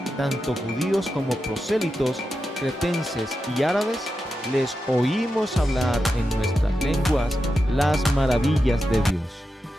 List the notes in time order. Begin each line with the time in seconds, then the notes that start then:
Already playing: F#2 C#3 A#3 D#4 F#4 D#5 F#5, riser
0.06 C#3, snare, closed hi-hat
0.19 D#1 C#4
0.31 D#1 A4, snare, closed hi-hat, claves
0.44 D#2 D#3, closed hi-hat
0.56 F#3, snare, closed hi-hat
0.69 D#1 F#3, claves
0.81 D#1 C#4, snare, closed hi-hat
0.94 D#1 F#3, closed hi-hat
1.06 C#3, snare, closed hi-hat, claves
1.19 D#1 C#4
1.31 D#1 A4, snare, closed hi-hat
1.44 D#1 D#3, closed hi-hat, claves
1.56 F#3 B3 G4 D5 G5, snare, closed hi-hat
1.69 G1 F#3, snare, closed hi-hat
1.81 G2 C#4, snare, closed hi-hat, claves
1.94 G1 F#3, snare, closed hi-hat
2.06 F#3, snare, closed hi-hat
2.19 G1 F#3, snare, claves
2.31 G1 C#4, snare, closed hi-hat
2.44 G2 F#3, snare, closed hi-hat
2.56 F#3, snare, closed hi-hat, claves
2.69 G1 F#3, snare
2.81 G1 C#4, snare, closed hi-hat
2.94 G1 F#3, snare, closed hi-hat, claves
3.06 F#3, snare, closed hi-hat
3.19 G1 F#3, snare
3.31 G1 C#4, snare, closed hi-hat, claves
3.44 G1 F#3, snare, closed hi-hat
3.56 F#3 A5, snare, closed hi-hat, noise sweep
3.69 G1 F#3, snare, claves
3.81 G2 F#3, snare, closed hi-hat
3.94 G1 F#3, snare, closed hi-hat
4.06 F#3, snare, closed hi-hat, claves
4.19 G1 F#3, snare
4.31 G1 F#3, snare, closed hi-hat
4.44 G2 F#3, snare, closed hi-hat, claves
5.56 F#2 C#3 F#3 A3 C#4 A4 C#5, kick, closed hi-hat, crash
5.69 F#1 F#3, claves
5.81 F#2 C#4, closed hi-hat
5.94 F#1 F#3, closed hi-hat
6.06 C#3, kick, clap, closed hi-hat, claves
6.19 F#1 C#4
6.31 F#1 A4, closed hi-hat
6.44 F#2 E3, closed hi-hat, claves
6.56 D#4, kick, closed hi-hat
6.69 F#1 F#3
6.81 F#1 C#4, closed hi-hat, claves
6.94 F#1 C#3, closed hi-hat
7.06 C#3, kick, clap, closed hi-hat
7.19 F#1 C#4, claves
7.31 F#1 F#3, closed hi-hat
7.44 F#1 E3, closed hi-hat
7.56 F#3 G#4, kick, closed hi-hat, claves
7.69 F#1 F#3
7.81 F#2 C#4, closed hi-hat
7.94 F#1 F#3, closed hi-hat, claves
8.06 C#3, kick, clap, closed hi-hat
8.19 F#1 C#4
8.31 F#1 A4, closed hi-hat, claves
8.44 F#2 E3, closed hi-hat
8.56 D#4, kick, closed hi-hat
8.69 F#1 F#3, claves
8.81 F#1 C#4, closed hi-hat
8.94 F#1 C#3, closed hi-hat
9.06 kick, clap, closed hi-hat, claves